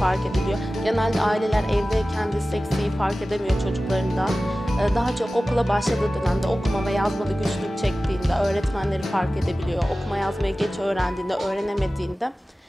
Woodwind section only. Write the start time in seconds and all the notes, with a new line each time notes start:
Already playing: B4 A5
0.35 A4 G5
3.48 B4 A5
6.65 A4 G5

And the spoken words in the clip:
fark ediliyor. Genelde aileler evdeyken disleksiyi fark edemiyor çocuklarında. E, daha çok okula başladığı dönemde okuma ve yazmada güçlük çektiğinde öğretmenleri fark edebiliyor. Okuma yazmayı geç öğrendiğinde, öğrenemediğinde